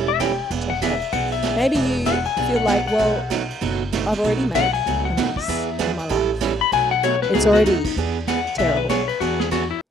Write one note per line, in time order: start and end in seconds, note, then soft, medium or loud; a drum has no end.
0.00 0.38 E1 medium
0.08 0.20 E5 loud
0.20 0.31 E3 medium
0.20 0.31 G3 medium
0.20 0.31 C#4 medium
0.20 0.31 E4 medium
0.20 0.31 A4 medium
0.20 0.50 G5 loud
0.20 kick soft
0.20 snare medium
0.20 hi-hat pedal medium
0.20 ride medium
0.50 1.00 E1 medium
0.50 0.71 E3 medium
0.50 0.71 B3 medium
0.50 0.71 D4 medium
0.50 0.71 G#4 medium
0.50 kick soft
0.50 ride medium
0.70 0.81 F#5 medium
0.82 0.93 E3 medium
0.82 0.93 B3 medium
0.82 0.93 D4 medium
0.82 0.94 G#4 medium
0.82 1.12 E5 loud
0.82 kick soft
0.82 snare medium
0.82 hi-hat pedal medium
0.82 ride medium
1.01 ride soft
1.12 1.63 B1 medium
1.12 1.33 E3 medium
1.12 1.33 B3 medium
1.12 1.33 D4 medium
1.12 1.33 G#4 medium
1.12 1.31 F#5 loud
1.12 kick soft
1.12 ride medium
1.32 1.92 E5 loud
1.32 ride medium
1.43 1.54 E3 medium
1.43 1.54 B3 medium
1.43 1.55 D4 medium
1.43 1.55 G#4 medium
1.43 kick soft
1.43 snare medium
1.43 hi-hat pedal medium
1.43 ride medium
1.74 2.25 E1 loud
1.74 1.95 E3 medium
1.74 1.95 B3 medium
1.74 1.96 D4 medium
1.74 1.96 G#4 medium
1.74 kick soft
1.74 ride medium
2.05 2.17 E3 medium
2.05 2.17 B3 medium
2.05 2.17 D4 medium
2.05 2.18 G#4 medium
2.05 2.25 F#5 loud
2.05 kick soft
2.05 snare medium
2.05 hi-hat pedal medium
2.05 ride medium
2.25 2.56 G#5 medium
2.25 ride medium
2.37 2.87 B1 medium
2.37 2.57 E3 medium
2.37 2.58 B3 medium
2.37 2.58 D4 medium
2.37 2.58 G#4 medium
2.37 kick soft
2.37 ride medium
2.56 2.86 F#5 loud
2.67 2.79 E3 medium
2.67 2.79 B3 medium
2.67 2.79 D4 medium
2.67 2.80 G#4 medium
2.67 kick soft
2.67 snare medium
2.67 hi-hat pedal medium
2.67 ride medium
2.87 3.78 F#5 medium
2.87 ride medium
2.98 3.49 B1 medium
2.98 3.19 B2 medium
2.98 3.20 F#3 medium
2.98 3.20 A3 medium
2.98 3.20 D#4 medium
2.98 3.20 F#4 medium
2.98 kick soft
2.98 ride medium
3.30 3.41 B2 medium
3.30 3.42 F#3 medium
3.30 3.42 A3 medium
3.30 3.42 D#4 medium
3.30 3.42 F#4 medium
3.30 kick soft
3.30 snare medium
3.30 hi-hat pedal medium
3.30 ride medium
3.50 ride medium
3.61 4.11 F#1 medium
3.61 3.82 B2 medium
3.61 3.82 F#3 medium
3.61 3.82 A3 medium
3.61 3.82 D#4 medium
3.61 3.82 F#4 medium
3.61 kick soft
3.61 ride medium
3.92 4.04 B2 medium
3.92 4.04 F#3 medium
3.92 4.04 A3 medium
3.92 4.04 D#4 medium
3.92 4.04 F#4 medium
3.92 kick soft
3.92 snare medium
3.92 hi-hat pedal medium
3.92 ride medium
4.12 snare soft
4.12 ride medium
4.24 4.49 B1 medium
4.24 4.44 B2 medium
4.24 4.44 F#3 medium
4.24 4.45 A3 medium
4.24 4.44 D#4 medium
4.24 4.45 F#4 medium
4.24 kick soft
4.24 ride medium
4.55 4.81 B1 loud
4.55 4.66 B2 medium
4.55 4.66 F#3 medium
4.55 4.66 A3 medium
4.55 4.66 D#4 medium
4.55 4.67 F#4 medium
4.55 4.73 F#5 loud
4.55 kick soft
4.55 snare medium
4.55 hi-hat pedal medium
4.55 ride medium
4.73 5.04 G#5 loud
4.73 ride medium
4.86 5.12 C#2 medium
4.86 5.07 B2 medium
4.86 5.07 F#3 medium
4.86 5.07 A3 medium
4.86 5.07 D#4 medium
4.86 5.07 F#4 medium
4.86 kick soft
4.86 ride medium
5.05 5.35 F#5 medium
5.17 5.44 D#2 medium
5.17 5.28 B2 medium
5.17 5.29 F#3 medium
5.17 5.29 A3 medium
5.17 5.29 D#4 medium
5.17 5.29 F#4 medium
5.17 kick soft
5.17 snare medium
5.17 hi-hat pedal medium
5.17 ride medium
5.36 6.27 E5 loud
5.36 kick medium
5.48 5.98 E2 loud
5.48 5.69 E3 medium
5.48 5.69 B3 medium
5.48 5.69 D4 medium
5.48 5.69 G#4 medium
5.48 kick soft
5.48 ride medium
5.79 5.90 E3 medium
5.79 5.90 B3 medium
5.79 5.90 D4 loud
5.79 5.90 G#4 loud
5.79 kick soft
5.79 snare medium
5.79 hi-hat pedal medium
5.79 ride medium
5.99 ride medium
6.09 6.60 A1 loud
6.09 6.30 E3 medium
6.09 6.30 G3 medium
6.09 6.30 C#4 medium
6.09 6.30 E4 medium
6.09 6.31 A4 medium
6.09 kick soft
6.09 ride medium
6.41 6.52 E3 medium
6.41 6.52 G3 medium
6.41 6.52 C#4 medium
6.41 6.52 E4 medium
6.41 6.53 A4 medium
6.41 kick soft
6.41 snare medium
6.41 hi-hat pedal medium
6.41 ride medium
6.61 6.72 B5 loud
6.72 7.22 B1 loud
6.72 6.92 B2 medium
6.72 6.92 F#3 medium
6.72 6.93 A3 medium
6.72 6.93 D#4 medium
6.72 6.93 F#4 medium
6.72 6.91 G#5 loud
6.72 kick soft
6.72 ride medium
6.91 7.03 F#5 loud
7.03 7.14 B2 medium
7.03 7.14 F#3 medium
7.03 7.15 A3 medium
7.03 7.15 D#4 medium
7.03 7.15 F#4 medium
7.03 7.22 C#5 loud
7.03 hi-hat pedal medium
7.22 7.34 B4 loud
7.22 snare medium
7.34 7.61 C#2 medium
7.34 7.55 B2 medium
7.34 7.55 F#3 medium
7.34 7.55 A3 medium
7.34 7.55 D#4 medium
7.34 7.55 F#4 medium
7.34 7.53 G#4 loud
7.34 snare medium
7.53 7.65 F#4 loud
7.53 snare medium
7.64 7.92 D#2 medium
7.64 7.77 B2 medium
7.64 7.77 F#3 medium
7.64 7.77 A3 medium
7.64 7.95 D#4 loud
7.64 7.77 D#4 medium
7.64 7.77 F#4 medium
7.64 snare medium
7.64 hi-hat pedal medium
7.85 kick medium
7.85 crash medium
7.97 8.46 E2 medium
7.97 8.17 E3 medium
7.97 8.17 B3 medium
7.97 8.18 D4 medium
7.97 8.18 G#4 medium
7.97 kick soft
8.27 8.39 E3 medium
8.27 8.39 B3 medium
8.27 8.39 D4 medium
8.27 8.39 G#4 medium
8.27 8.58 F#5 medium
8.27 kick soft
8.27 snare medium
8.27 hi-hat pedal medium
8.27 ride medium
8.46 ride medium
8.58 9.08 B1 medium
8.58 8.79 E3 medium
8.58 8.79 B3 medium
8.58 8.79 D4 medium
8.58 8.80 G#4 medium
8.58 8.77 E5 medium
8.58 kick soft
8.58 ride medium
8.77 8.89 B4 medium
8.89 9.01 E3 medium
8.89 9.01 B3 medium
8.89 9.01 D4 medium
8.89 9.01 G#4 medium
8.89 9.08 C#5 medium
8.89 kick soft
8.89 snare medium
8.89 hi-hat pedal medium
8.89 ride medium
9.08 9.20 B4 medium
9.08 ride soft
9.20 9.70 E2 medium
9.20 9.41 E3 medium
9.20 9.41 B3 medium
9.20 9.41 D4 medium
9.20 9.39 F#4 medium
9.20 9.42 G#4 medium
9.20 kick soft
9.20 ride medium
9.40 9.51 G#4 medium
9.40 snare medium
9.51 9.63 E3 medium
9.51 9.63 B3 medium
9.51 9.63 D4 medium
9.51 9.70 F#4 medium
9.51 9.63 G#4 medium
9.51 kick soft
9.51 snare medium
9.51 hi-hat pedal medium
9.51 ride medium
9.71 9.81 E4 loud